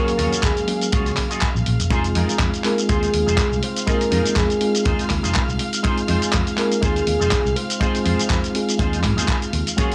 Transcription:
Already playing: reed electric piano F#3 A#3 C#4 G#4 F5, soft synth lead A#4, string section F5 F6
0.08 open hi-hat, shaker
0.17 fingered electric bass D#2, clean electric guitar F4 F#4 G#4 C#5, open hi-hat
0.32 muted fingered electric bass stroke, closed hi-hat, shaker
0.43 fingered electric bass D#2, soft synth lead G#4, kick, clap, closed hi-hat, shaker
0.57 closed hi-hat, shaker
0.67 reed electric piano F#3 A#3 C#4 G#4 F5, muted clean electric guitar stroke, open hi-hat
0.81 closed hi-hat, shaker
0.91 fingered electric bass C#2, clean electric guitar F4 F#4 G#4 C#5, kick, closed hi-hat, shaker
1.06 closed hi-hat, shaker
1.17 kick, clap, open hi-hat
1.30 clean electric guitar F4 F#4 G#4 D#5, closed hi-hat, shaker
1.41 kick, clap, closed hi-hat, shaker
1.55 fingered electric bass A#1, shaker
1.65 fingered electric bass A#1, muted clean electric guitar stroke, open hi-hat
1.80 fingered electric bass F1, closed hi-hat, shaker
1.90 reed electric piano G#3 C4 D#4 F4 G#4, clean electric guitar D#4 F4 G#4 C5, string section F5 F6, kick, closed hi-hat, shaker
2.04 closed hi-hat, shaker
2.15 fingered electric bass F2, clean electric guitar D#4 F4 G#4 A#4, open hi-hat
2.29 muted fingered electric bass stroke, closed hi-hat, shaker
2.39 fingered electric bass F2, kick, clap, closed hi-hat, shaker
2.54 closed hi-hat, shaker
2.64 reed electric piano G#3 C4 D#4 F4 G#4, soft synth lead A#4, muted clean electric guitar stroke, clap, open hi-hat
2.78 closed hi-hat, shaker
2.88 fingered electric bass D#2, clean electric guitar D#4 F4 G#4 C5, soft synth lead G#4, kick, closed hi-hat, shaker
3.03 closed hi-hat, shaker
3.14 fingered electric bass D#2, open hi-hat
3.26 fingered electric bass F1, clean electric guitar D#4 F4 G#4 C5, shaker
3.38 kick, clap, closed hi-hat, shaker
3.52 fingered electric bass C2, shaker
3.62 soft synth lead C5, muted clean electric guitar stroke, open hi-hat
3.77 closed hi-hat, shaker
3.86 reed electric piano G#3 C4 D#4 F4 G#4, clean electric guitar D#4 F4 G#4 D#5, soft synth lead A#4, kick, closed hi-hat, shaker
4.01 open hi-hat, shaker
4.11 fingered electric bass F2, clean electric guitar D#4 F4 G#4 A#4, open hi-hat
4.26 muted fingered electric bass stroke, closed hi-hat, shaker
4.36 fingered electric bass F2, soft synth lead G#4, kick, clap, closed hi-hat, shaker
4.50 closed hi-hat, shaker
4.60 reed electric piano G#3 C4 D#4 F4 G#4, muted clean electric guitar stroke, open hi-hat
4.75 closed hi-hat, shaker
4.85 fingered electric bass D#2, clean electric guitar D#4 F4 G#4 C5, kick, closed hi-hat, shaker
4.99 muted fingered electric bass stroke, closed hi-hat, shaker
5.10 fingered electric bass D#2, kick, clap, open hi-hat
5.23 fingered electric bass F1, clean electric guitar D#4 F4 G#4 C5, closed hi-hat, shaker
5.35 kick, clap, closed hi-hat, shaker
5.49 fingered electric bass C2, shaker
5.58 muted clean electric guitar stroke, open hi-hat
5.73 closed hi-hat, shaker
5.83 reed electric piano G#3 C4 D#4 F4 G#4, clean electric guitar D#4 F4 G#4 C5, kick, closed hi-hat, shaker
5.98 closed hi-hat, shaker
6.08 fingered electric bass F2, clean electric guitar D#4 F4 G#4 C5, open hi-hat
6.22 muted fingered electric bass stroke, closed hi-hat, shaker
6.33 fingered electric bass F2, kick, clap, closed hi-hat, shaker
6.47 closed hi-hat, shaker
6.57 reed electric piano G#3 C4 D#4 F4 G#4, soft synth lead A#4, muted clean electric guitar stroke, clap, open hi-hat
6.72 closed hi-hat, shaker
6.81 fingered electric bass D#2, clean electric guitar D#4 F4 G#4 C5, soft synth lead G#4, kick, closed hi-hat, shaker
6.96 closed hi-hat, shaker
7.07 fingered electric bass D#2, open hi-hat
7.20 fingered electric bass F1, clean electric guitar D#4 F4 G#4 C5, shaker
7.31 kick, clap, closed hi-hat, shaker
7.46 fingered electric bass C2, shaker
7.55 soft synth lead C5, muted clean electric guitar stroke, open hi-hat
7.70 closed hi-hat, shaker
7.80 reed electric piano G#3 C4 D#4 F4 G#4, clean electric guitar D#4 F4 G#4 C5, kick, closed hi-hat, shaker
7.95 open hi-hat, shaker
8.04 fingered electric bass F2, clean electric guitar D#4 F4 G#4 C5, open hi-hat
8.19 closed hi-hat, shaker
8.30 fingered electric bass F2, kick, clap, closed hi-hat, shaker
8.44 closed hi-hat, shaker
8.54 reed electric piano G#3 C4 D#4 F4 G#4, muted clean electric guitar stroke, open hi-hat
8.69 closed hi-hat, shaker
8.78 fingered electric bass D#2, clean electric guitar D#4 F4 G#4 C5, kick, closed hi-hat, shaker
8.93 closed hi-hat, shaker
9.04 fingered electric bass G#2, kick, clap, open hi-hat
9.17 fingered electric bass D#2, clean electric guitar D#4 F4 G#4 C5, closed hi-hat, shaker
9.28 kick, clap, closed hi-hat, shaker
9.42 closed hi-hat, shaker
9.52 fingered electric bass D#2, muted clean electric guitar stroke, open hi-hat
9.67 closed hi-hat, shaker
9.77 reed electric piano F#3 A#3 C#4 G#4 F5, clean electric guitar F4 F#4 G#4 C#5, string section F#4 F6, kick, closed hi-hat, shaker
9.92 closed hi-hat

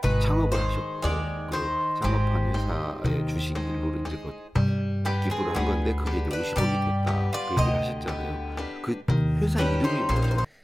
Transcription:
0.03 upright bass G#1, bouzouki D#3 B4, steel-string acoustic guitar G#3, darbuka dum
0.29 darbuka tek
0.52 bouzouki D#3 C5, steel-string acoustic guitar D#4 G#4 C5, darbuka tek
0.79 darbuka tek
1.02 upright bass D#2, steel-string acoustic guitar D#3, bouzouki G#3 D5, darbuka tek
1.30 darbuka tek
1.52 bouzouki D#3 C5, steel-string acoustic guitar D#4 C5, darbuka tek
2.02 upright bass G#1, bouzouki C3 G4, steel-string acoustic guitar G#3, darbuka tek
2.54 steel-string acoustic guitar D#4 C5, darbuka tek
3.04 upright bass D#2, steel-string acoustic guitar D#3, darbuka dum
3.30 darbuka tek
3.55 steel-string acoustic guitar G#3 D#4 C5, darbuka tek
3.81 darbuka tek
4.05 steel-string acoustic guitar D#4 G#4 C5, darbuka tek
4.55 upright bass G2, steel-string acoustic guitar G3, darbuka dum
5.05 bouzouki B3 G4, steel-string acoustic guitar D4 B4 G5, darbuka tek
5.30 bouzouki C4 G#4, darbuka tek
5.55 upright bass D2, steel-string acoustic guitar D3, bouzouki B3 G#4, darbuka tek
5.82 darbuka tek
6.06 steel-string acoustic guitar D4 G4 B4, darbuka tek
6.31 bouzouki D4 B4
6.56 upright bass G2, steel-string acoustic guitar G3, bouzouki G4 D5, darbuka tek, darbuka dum
7.07 steel-string acoustic guitar B3 G4 B4, darbuka tek
7.33 bouzouki F4 D5
7.57 upright bass D2, steel-string acoustic guitar D3, bouzouki G4 D#5, darbuka dum
8.08 steel-string acoustic guitar B3 G4 B4, darbuka tek
8.33 darbuka tek
8.57 steel-string acoustic guitar D4 G4 B4, darbuka tek
8.84 darbuka tek
9.08 upright bass D#2, steel-string acoustic guitar D#3, darbuka dum
9.58 steel-string acoustic guitar C#4 D#4 G4, bouzouki D4 B4, darbuka tek
9.84 bouzouki D#4 C5, darbuka tek
10.09 upright bass A#1, steel-string acoustic guitar A#3, bouzouki D#4 C5, darbuka tek
10.16 bouzouki D#4 C5
10.22 bouzouki D#4 C5
10.31 bouzouki D#4 C5
10.38 bouzouki D#4 C5

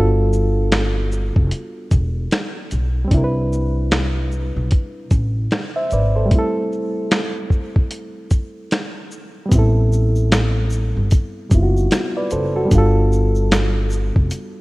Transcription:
Already playing: upright bass G1, reed electric piano G3 B3 D4 F4 F#4
0.00 reed electric piano A4
0.33 shaker
0.72 finger snap, snare, closed hi-hat
1.12 shaker
1.36 upright bass F1, kick
1.51 closed hi-hat
1.91 upright bass E1, kick, closed hi-hat, shaker
2.31 finger snap, snare, closed hi-hat
2.71 upright bass B1, closed hi-hat, shaker
3.05 reed electric piano G3 C4
3.11 upright bass C2, reed electric piano D4 E4, kick, closed hi-hat
3.17 reed electric piano A#4
3.24 reed electric piano B4
3.53 shaker
3.91 finger snap, snare, closed hi-hat
4.32 shaker
4.56 upright bass B1
4.71 kick, closed hi-hat
5.11 upright bass A1, kick, closed hi-hat, shaker
5.51 finger snap, snare, closed hi-hat
5.76 reed electric piano C5 E5
5.91 upright bass G#1, reed electric piano B4 D5, closed hi-hat, shaker
6.16 reed electric piano A4 C5
6.26 reed electric piano G3 A3
6.31 reed electric piano C4, kick, closed hi-hat
6.35 reed electric piano E4 A4
6.72 shaker
7.11 finger snap, snare, closed hi-hat
7.50 kick, shaker
7.76 kick
7.91 closed hi-hat
8.31 kick, closed hi-hat, shaker
8.71 finger snap, snare, closed hi-hat
9.11 shaker
9.46 reed electric piano G3 B3
9.51 upright bass A1, reed electric piano C4 E4, kick, closed hi-hat, shaker
9.59 reed electric piano A4
9.92 shaker
10.15 shaker
10.32 finger snap, snare, closed hi-hat, shaker
10.70 shaker
10.72 shaker
10.97 upright bass G1
11.11 kick, closed hi-hat, shaker
11.50 upright bass F#1, reed electric piano G3 B3 C4, kick, closed hi-hat, shaker
11.54 reed electric piano E4 F4
11.63 reed electric piano F#4
11.77 shaker
11.91 finger snap, snare, closed hi-hat, shaker
12.17 reed electric piano B4 D5
12.30 upright bass F#1, reed electric piano A4 C5, closed hi-hat, shaker
12.56 reed electric piano F#4 A4
12.65 reed electric piano G3 B3
12.71 upright bass G1, reed electric piano D4 F4, kick, closed hi-hat, shaker
12.78 reed electric piano A4
13.12 shaker
13.35 shaker
13.51 finger snap, snare, closed hi-hat, shaker
13.90 shaker
13.92 shaker
14.16 upright bass F1, kick
14.31 closed hi-hat, shaker

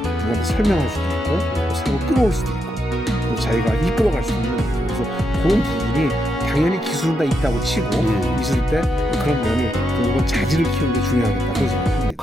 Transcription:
Already playing: clean electric guitar A3 C#4
0.03 fingered electric bass E2, clean electric guitar E3 G#4, synth keys E3 B3 E4 G#4 B4, tenor saxophone B3, analog synth pad B4 G#5 E6, closed hi-hat
0.19 closed hi-hat
0.34 fingered electric bass E2, clean electric guitar E4, closed hi-hat
0.49 synth keys B3 E4 G#4 C#5, kick, closed hi-hat
0.65 fingered electric bass E2, clean electric guitar B3, tenor saxophone D#4, snare, closed hi-hat
0.80 closed hi-hat
0.95 fingered electric bass E2, tenor saxophone C#4, clean electric guitar G#4, closed hi-hat
1.09 synth keys B3 E4 G#4 B4, closed hi-hat
1.25 fingered electric bass E2, clean electric guitar E4, closed hi-hat
1.40 closed hi-hat
1.55 fingered electric bass E2, synth keys B3 E4 G#4 B4, clean electric guitar B3, tenor saxophone B3, closed hi-hat
1.70 closed hi-hat
1.86 fingered electric bass C#2, clean electric guitar E4, snare, closed hi-hat
2.00 synth keys B3 E4 G#4 C#5, closed hi-hat
2.15 fingered electric bass B1, synth keys B2 B3 D#4 F#4 A#4, clean electric guitar F#3, analog synth pad A#4 F#5 A#5 D#6, kick, open hi-hat
2.31 closed hi-hat
2.46 clean electric guitar F#3 F#4, closed hi-hat
2.61 closed hi-hat
2.77 fingered electric bass B1, clean electric guitar D#4, closed hi-hat
2.91 synth keys B3 D#4 F#4 A#4, closed hi-hat
3.07 fingered electric bass B1, clean electric guitar A#3, snare, closed hi-hat
3.22 closed hi-hat
3.37 fingered electric bass B1, tenor saxophone A#3, clean electric guitar F#4, closed hi-hat
3.52 synth keys B2 D#4 F#4 A#4, closed hi-hat
3.67 fingered electric bass B1, clean electric guitar D#4, kick, closed hi-hat
3.83 closed hi-hat
3.97 fingered electric bass B1, synth keys B2 D#4 F#4 A#4, clean electric guitar A#3, kick, closed hi-hat
4.13 closed hi-hat
4.28 fingered electric bass B1, clean electric guitar D#4, snare, closed hi-hat
4.43 synth keys B3 D#4 F#4 A#4, closed hi-hat
4.58 fingered electric bass A#1, synth keys A#2 A#3 C#4 F#4 G#4, clean electric guitar F#3, analog synth pad A#4 G#5 C#6, kick, open hi-hat
4.74 closed hi-hat
4.89 clean electric guitar F#3 G#4, tenor saxophone C#4, closed hi-hat
5.04 closed hi-hat
5.19 fingered electric bass A#1, clean electric guitar C#4, kick, closed hi-hat
5.34 synth keys A#3 C#4 F#4 A#4, kick, closed hi-hat
5.49 fingered electric bass A#1, clean electric guitar A#3, snare, closed hi-hat
5.65 closed hi-hat
5.80 fingered electric bass A#1, clean electric guitar G#4, closed hi-hat
5.94 synth keys A#3 C#4 F#4 G#4, closed hi-hat
6.10 fingered electric bass A#1, tenor saxophone C#4, clean electric guitar C#4, closed hi-hat
6.25 closed hi-hat
6.40 fingered electric bass A#1, synth keys A#3 C#4 F#4 G#4, clean electric guitar A#3, closed hi-hat
6.55 closed hi-hat
6.71 clean electric guitar C#4
6.85 synth keys A#3 C#4 F#4 G#4
7.01 clean electric guitar G#4
7.30 fingered electric bass B1, synth keys B2 B3 D#4 F#4 B4, clean electric guitar F#3 F#4, analog synth pad B4 D#5 F#5 D#6, kick, closed hi-hat, crash
7.47 closed hi-hat
7.62 fingered electric bass B1, clean electric guitar D#4, closed hi-hat
7.76 synth keys B3 D#4 F#4 B4, closed hi-hat
7.92 fingered electric bass B1, clean electric guitar B3, tenor saxophone B3, snare, closed hi-hat, tambourine
8.07 closed hi-hat
8.21 fingered electric bass B1, synth keys B3 D#4 F#4 B4, clean electric guitar F#4, closed hi-hat
8.38 closed hi-hat
8.52 fingered electric bass B1, synth keys B3 D#4 F#4 B4, tenor saxophone B3, clean electric guitar D#4, kick, closed hi-hat
8.68 closed hi-hat
8.83 fingered electric bass C#2, clean electric guitar B3, kick, closed hi-hat
8.97 synth keys B3 D#4 F#4 G#4, closed hi-hat
9.13 fingered electric bass B1, clean electric guitar D#4, snare, closed hi-hat, tambourine
9.27 synth keys B3 D#4 F#4 B4, closed hi-hat
9.43 fingered electric bass E1, clean electric guitar B3, tenor saxophone D#4, open hi-hat
9.59 closed hi-hat
9.73 fingered electric bass F#1, clean electric guitar F#3 F#4, synth keys B3 C#4 F#4 B4, tenor saxophone C#4, analog synth pad C#5 C#6, closed hi-hat
9.89 closed hi-hat
10.04 fingered electric bass F#1, clean electric guitar C#4, closed hi-hat
10.18 synth keys B3 C#4 F#4 B4, kick, closed hi-hat
10.34 fingered electric bass F#1, clean electric guitar B3, snare, closed hi-hat, tambourine
10.50 closed hi-hat
10.64 fingered electric bass F#1, synth keys B3 C#4 F#4 B4, clean electric guitar F#4, closed hi-hat
10.80 closed hi-hat
10.94 fingered electric bass F#1, synth keys B3 C#4 F#4 B4, clean electric guitar C#4, closed hi-hat
11.10 closed hi-hat
11.25 fingered electric bass G#1, clean electric guitar B3, closed hi-hat
11.39 synth keys B3 C#4 F#4 B4, closed hi-hat
11.55 fingered electric bass F#1, tenor saxophone B3, clean electric guitar C#4, snare, closed hi-hat, tambourine
11.70 synth keys B3 C#4 F#4 B4, closed hi-hat
11.85 fingered electric bass G#1, synth keys G#2 B3 D#4 G#4 B4, clean electric guitar D#3, analog synth pad D#5 G#5 D#6, kick, open hi-hat
12.01 closed hi-hat

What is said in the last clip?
누구한테 설명할 수도 있고 음. 또 사람을 끌어올 수도 있고 또 자기가 이끌어갈 수도 있는 거죠. 그래서 그런 부분이 당연히 기술은 다 있다고 치고 음. 있을 때 그런 면을 좀 그런 자질을 키우는 게 중요하겠다 그런 생각을 합니다.